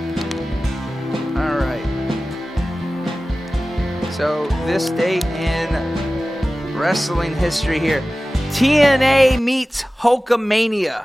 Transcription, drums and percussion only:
0.16 snare medium
0.16 open hi-hat medium
0.41 open hi-hat soft
0.52 kick medium
0.64 kick loud
0.64 crash loud
0.88 open hi-hat soft
1.13 snare loud
1.13 open hi-hat medium
1.37 kick medium
1.37 open hi-hat soft
1.61 kick loud
1.61 open hi-hat medium
1.85 kick medium
1.85 open hi-hat soft
2.09 snare loud
2.09 open hi-hat medium
2.33 open hi-hat medium
2.57 kick loud
2.57 open hi-hat medium
2.82 open hi-hat medium
3.05 snare medium
3.05 open hi-hat medium
3.29 kick medium
3.29 open hi-hat medium
3.54 kick loud
3.54 open hi-hat medium
3.78 kick medium
3.78 open hi-hat medium
4.02 snare loud
4.02 open hi-hat medium
4.26 open hi-hat soft
4.50 kick loud
4.50 open hi-hat medium
4.74 open hi-hat medium
4.98 snare loud
4.98 open hi-hat medium
5.22 kick medium
5.22 open hi-hat medium
5.46 kick loud
5.46 open hi-hat medium
5.71 kick medium
5.71 open hi-hat soft
5.95 snare medium
5.95 open hi-hat medium
6.19 open hi-hat medium
6.43 kick loud
6.43 open hi-hat medium
6.67 open hi-hat medium
6.91 snare loud
6.91 open hi-hat medium
7.15 kick medium
7.15 open hi-hat medium
7.39 kick loud
7.39 open hi-hat medium
7.63 kick medium
7.63 open hi-hat medium
7.87 snare loud
7.87 open hi-hat medium
8.11 open hi-hat soft
8.35 kick loud
8.35 crash loud
8.35 shaker loud
8.58 open hi-hat medium
8.58 shaker medium
8.82 snare loud
8.82 open hi-hat medium
8.82 shaker medium
8.96 snare soft
9.06 open hi-hat medium
9.06 shaker medium
9.30 kick loud
9.30 open hi-hat medium
9.30 shaker medium

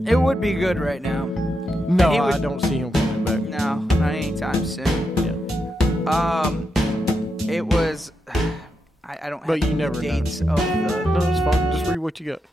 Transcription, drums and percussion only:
1.99 kick loud
1.99 closed hi-hat medium
1.99 muted conga loud
1.99 high conga loud
1.99 low conga loud
2.16 low conga soft
2.31 closed hi-hat medium
2.31 low conga soft
2.63 closed hi-hat medium
2.63 muted conga loud
2.63 high conga loud
2.79 low conga soft
2.94 kick medium
2.94 snare loud
2.94 closed hi-hat medium
2.94 low conga loud
3.27 closed hi-hat medium
3.27 muted conga medium
3.27 high conga loud
3.43 low conga soft
3.59 closed hi-hat medium
3.90 kick loud
3.90 closed hi-hat medium
3.90 muted conga loud
3.90 high conga medium
3.90 low conga medium
4.06 low conga soft
4.22 closed hi-hat medium
4.22 low conga soft
4.54 closed hi-hat medium
4.54 muted conga loud
4.54 high conga medium
4.70 low conga soft
4.85 kick medium
4.85 snare loud
4.85 closed hi-hat medium
4.85 low conga medium
5.17 closed hi-hat medium
5.17 muted conga loud
5.17 high conga loud
5.33 low conga soft
5.49 closed hi-hat medium
5.81 kick loud
5.81 closed hi-hat medium
5.81 muted conga loud
5.81 high conga loud
5.81 low conga loud
5.98 low conga soft
6.12 closed hi-hat medium
6.44 closed hi-hat medium
6.44 muted conga loud
6.44 high conga loud
6.61 low conga soft
6.76 kick medium
6.76 snare loud
6.76 closed hi-hat medium
6.76 low conga loud
7.07 closed hi-hat medium
7.07 muted conga loud
7.07 high conga loud
7.24 low conga soft
7.39 closed hi-hat medium
7.71 kick medium
7.71 snare loud
7.71 muted conga medium
8.35 kick medium
8.35 snare medium
8.35 muted conga loud
9.62 kick loud
9.62 closed hi-hat medium
9.62 muted conga medium
9.62 high conga medium
9.62 low conga soft
9.94 closed hi-hat medium
10.09 low conga medium
10.25 closed hi-hat medium
10.25 high conga medium
10.57 kick medium
10.57 snare loud
10.57 closed hi-hat medium
10.57 muted conga medium
10.89 closed hi-hat medium
10.89 high conga medium
11.05 low conga medium
11.21 closed hi-hat medium
11.52 kick loud
11.52 closed hi-hat medium
11.52 muted conga medium
11.52 high conga medium
11.52 low conga soft
11.84 closed hi-hat medium

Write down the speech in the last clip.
It would be good right now. No, he I don't see him coming back. No, not anytime soon. Yeah. Um, it was. I, I don't. Have But you never the know. dates of the. No, it's fine. Just read what you got.